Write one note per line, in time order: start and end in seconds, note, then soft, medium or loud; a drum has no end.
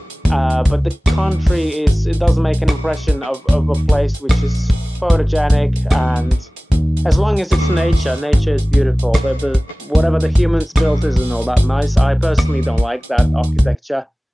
0.10 closed hi-hat medium
0.25 0.62 D#2 loud
0.25 kick loud
0.25 closed hi-hat medium
0.50 closed hi-hat soft
0.65 0.88 C#2 medium
0.65 kick medium
0.65 closed hi-hat medium
0.91 closed hi-hat medium
1.06 1.68 D#2 medium
1.06 kick medium
1.06 cross-stick medium
1.06 closed hi-hat medium
1.31 closed hi-hat soft
1.47 kick loud
1.47 open hi-hat medium
1.72 closed hi-hat soft
1.87 2.24 G#1 loud
1.87 kick loud
1.87 closed hi-hat medium
2.13 closed hi-hat medium
2.28 3.04 B1 medium
2.28 kick medium
2.28 closed hi-hat medium
2.54 closed hi-hat medium
2.68 kick medium
2.68 cross-stick loud
2.68 closed hi-hat medium
2.93 closed hi-hat soft
3.08 kick medium
3.08 closed hi-hat medium
3.34 closed hi-hat medium
3.49 3.85 D#2 loud
3.49 kick loud
3.49 closed hi-hat medium
3.74 closed hi-hat medium
3.89 4.12 G#1 medium
3.89 kick medium
3.89 closed hi-hat medium
4.14 closed hi-hat soft
4.29 5.06 A#1 medium
4.29 kick medium
4.29 cross-stick loud
4.29 closed hi-hat medium
4.55 closed hi-hat soft
4.70 kick medium
4.70 open hi-hat medium
4.95 closed hi-hat soft
5.10 5.47 G#1 loud
5.10 kick loud
5.10 closed hi-hat medium
5.35 closed hi-hat medium
5.50 5.87 B1 medium
5.50 kick medium
5.50 closed hi-hat medium
5.76 closed hi-hat medium
5.91 6.28 D#2 medium
5.91 kick loud
5.91 cross-stick medium
5.91 closed hi-hat medium
6.16 closed hi-hat medium
6.31 kick medium
6.31 closed hi-hat medium
6.56 closed hi-hat medium
6.72 7.08 D#2 loud
6.72 kick loud
6.72 closed hi-hat medium
6.97 closed hi-hat soft
7.11 7.35 C#2 medium
7.11 kick medium
7.11 closed hi-hat medium
7.36 closed hi-hat medium
7.51 8.14 D#2 loud
7.51 kick medium
7.51 cross-stick medium
7.51 closed hi-hat medium
7.77 closed hi-hat soft
7.92 kick medium
7.92 open hi-hat medium
8.18 closed hi-hat soft
8.33 8.70 G#1 loud
8.33 kick loud
8.33 closed hi-hat medium
8.58 closed hi-hat medium
8.73 9.51 B1 medium
8.73 kick medium
8.73 closed hi-hat medium
8.99 closed hi-hat medium
9.14 kick medium
9.14 cross-stick loud
9.14 closed hi-hat medium
9.39 closed hi-hat medium
9.54 kick medium
9.54 closed hi-hat medium
9.80 closed hi-hat medium
9.95 10.32 D#2 loud
9.95 kick loud
9.95 closed hi-hat medium
10.20 closed hi-hat medium
10.35 10.58 G#1 medium
10.35 kick medium
10.35 closed hi-hat medium
10.60 closed hi-hat medium
10.76 11.53 A#1 loud
10.76 kick medium
10.76 cross-stick loud
10.76 closed hi-hat medium
11.01 closed hi-hat soft
11.16 kick medium
11.16 open hi-hat medium
11.42 closed hi-hat soft
11.57 11.94 G#1 loud
11.57 kick loud
11.57 closed hi-hat loud
11.82 closed hi-hat medium
11.97 12.34 B1 medium
11.97 kick medium
11.97 closed hi-hat medium
12.22 closed hi-hat medium
12.38 12.75 D#2 medium
12.38 kick medium
12.38 cross-stick loud
12.38 closed hi-hat medium
12.63 closed hi-hat soft
12.78 kick medium
12.78 closed hi-hat medium
13.03 closed hi-hat medium
13.18 13.56 D#2 loud
13.18 kick loud
13.18 closed hi-hat medium
13.44 closed hi-hat medium
13.59 13.75 C#2 medium
13.59 kick medium
13.59 closed hi-hat medium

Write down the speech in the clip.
Uh, but the country is it does make an impression of of a place which is photogenic and as long as it's nature, nature is beautiful. But, whatever the humans built isn't all that nice. I personally don't like that architecture.